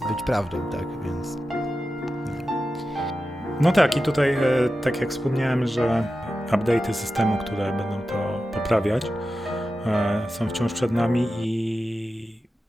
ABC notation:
X:1
M:12/8
L:1/16
Q:3/8=42
K:Bb
V:1 name="Grand piano"
b6 f4 a2 g3 f e2 d2 z4 | e4 f2 g4 c2 d4 e2 d4 c2 |]
V:2 name="Grand piano"
B,,,2 [D,B,F]2 [D,B,F]2 [D,B,F]2 [D,B,F]2 [D,B,F]2 F,,2 [D,B,F]2 [D,B,F]2 [D,B,F]2 [D,B,F]2 [D,B,F]2 | E,,2 [G,B,G]2 [G,B,G]2 [G,B,G]2 [G,B,G]2 [G,B,G]2 F,,2 [F,B,B]2 [F,B,B]2 F,,2 [F,CA]2 [F,CA]2 |]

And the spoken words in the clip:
być prawdą, tak? Więc. No, no tak, i tutaj, e, tak jak wspomniałem, że update'y systemu, które będą to poprawiać, e, są wciąż przed nami i